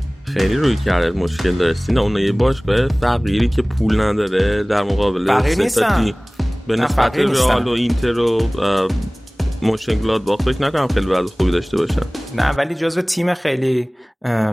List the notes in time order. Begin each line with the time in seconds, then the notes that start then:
0.02 closed hi-hat
0.27 C#3, closed hi-hat
0.40 kick, snare, clap
0.52 closed hi-hat
0.65 C#2, clap
0.77 closed hi-hat
0.90 kick
1.02 closed hi-hat
1.15 D#2
1.27 closed hi-hat
1.40 F2, kick, snare, clap
1.52 closed hi-hat
1.65 F1
1.77 closed hi-hat
1.90 A#1, kick, high tom
2.02 closed hi-hat
2.15 high tom
2.27 A#2, closed hi-hat
2.40 kick, mid tom
2.52 closed hi-hat
2.65 A#1, mid tom
2.77 closed hi-hat
2.90 C2, kick, mid tom
3.02 closed hi-hat, mid tom
3.15 D2, mid tom
3.27 closed hi-hat, mid tom
3.40 C2, kick, floor tom
3.52 closed hi-hat, floor tom
3.65 C2, floor tom
3.77 closed hi-hat, floor tom
3.90 kick, snare
4.02 closed hi-hat
4.27 closed hi-hat
4.40 kick, snare
4.52 closed hi-hat
4.77 closed hi-hat
4.90 kick, snare
5.02 closed hi-hat
5.27 closed hi-hat
5.40 kick, snare
5.52 closed hi-hat
5.77 closed hi-hat
5.90 kick, snare
6.02 closed hi-hat
6.27 closed hi-hat
6.39 kick, snare
6.52 closed hi-hat
6.77 closed hi-hat
6.90 kick, snare
7.02 closed hi-hat
7.27 closed hi-hat
7.40 kick, snare
7.52 closed hi-hat
7.77 closed hi-hat
7.90 kick, snare, shaker
8.02 closed hi-hat, shaker
8.15 shaker
8.27 closed hi-hat, shaker
8.39 kick, snare, shaker
8.52 closed hi-hat, shaker
8.65 shaker
8.77 closed hi-hat, shaker
8.90 kick, snare, shaker
9.02 closed hi-hat, shaker
9.14 shaker
9.27 closed hi-hat, shaker
9.40 kick, snare, shaker
9.52 closed hi-hat, shaker
9.65 shaker
9.77 closed hi-hat, shaker
9.90 kick, snare, shaker
10.02 closed hi-hat, shaker
10.15 shaker
10.27 closed hi-hat, shaker
10.40 kick, snare, shaker
10.52 closed hi-hat, shaker
10.65 shaker
10.77 closed hi-hat, shaker
10.90 kick, snare, shaker
11.02 closed hi-hat, shaker
11.15 shaker
11.27 closed hi-hat, shaker
11.40 kick, snare, shaker
11.52 closed hi-hat, shaker
11.65 shaker
11.77 closed hi-hat, shaker
11.90 kick, snare, shaker
12.02 closed hi-hat, shaker
12.15 snare, open hi-hat, shaker
12.27 closed hi-hat, shaker
12.40 kick, snare, shaker
12.52 closed hi-hat, shaker